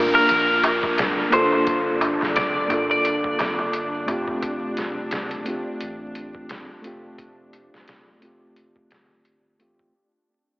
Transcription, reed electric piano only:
Already playing: A#3 D4 F4 A#4
1.30 A#3 D4 F4
1.36 A4
2.68 A#3 D4 F4
2.74 A4
4.06 A3 C4 F4
4.11 G4
5.44 A3 C4 F4
5.50 G4
6.82 A3 C4 F4
6.87 G4
8.19 A3 C4 F4
8.25 G4
9.59 A3 C4 F4 G4

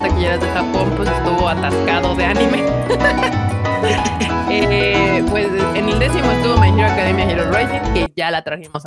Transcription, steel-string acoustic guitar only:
0.10 E2
0.41 E3 G#3 B3 E4
0.59 B3 E4
0.74 D#3
1.06 E3
1.38 F#3
1.70 F#3 A#3 C#4 G#4
1.88 C#4 G#4
2.03 C#3
2.35 F#3 A#3 C#4 G#4
2.52 C#4 G#4
2.67 B2
3.00 F#3 B3 D#4 F#4
3.17 D#4 F#4
3.32 G#2
3.65 F#2
3.97 E2
4.28 E3 G#3 B3 E4
4.47 B3 E4
4.62 B2
4.94 E3 G#3 B3 E4
5.12 B3 E4
5.27 E2
5.59 E3 G#3 B3 E4
5.77 B3 E4
5.91 B2
6.24 E3 G#3 B3 E4
6.56 F#2
6.88 F#3 A3 C#4 F#4
7.06 C#4 F#4
7.21 F#2
7.53 G#2
7.85 A2

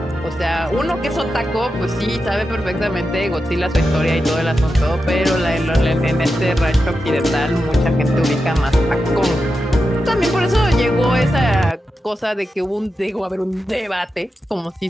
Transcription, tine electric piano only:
0.04 D#2
0.22 D2
0.54 C2
0.73 A#1
1.23 C2
1.74 A#1
2.06 C2
2.24 D2
2.56 C2
2.74 A#1
3.25 D2
3.75 D#2
4.25 A#2
4.75 D2
5.25 A#1
5.75 C2
6.25 A#2
6.74 G2
7.24 A#1
7.74 C2
8.24 C3
8.73 A#1
9.23 C2
9.73 A#1
10.23 A#2
10.72 A#1
11.22 D2

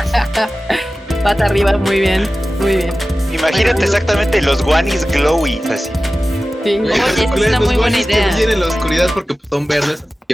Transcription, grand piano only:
Already playing: D5
0.35 C5
0.54 E5
0.72 B4
1.11 E5
1.38 E5
1.48 D5
1.86 C5
2.06 E5
2.24 D5
2.62 E5
2.91 E5
3.01 D5
3.38 C5
3.57 E5
3.76 B4
4.14 E5
4.43 E5
4.52 D5
4.91 C5
5.10 E5
5.27 D5
5.66 E5
5.94 E5
6.04 D5
6.43 C5
6.61 E5
6.80 B4
7.18 E5
7.46 E5
7.56 D5
7.94 C5
8.13 E5
8.32 D5
8.70 E5
8.99 E5
9.08 D5

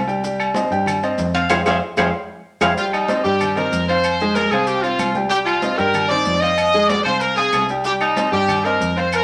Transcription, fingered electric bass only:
Already playing: C2
0.71 G2
1.18 F2
1.50 F2
1.66 F2
1.98 F2
2.61 F2
3.24 G2
3.72 F2
4.51 C2
4.99 C2
5.79 G2
6.26 F2
7.05 C2
7.53 C2
8.32 G2
8.81 F2

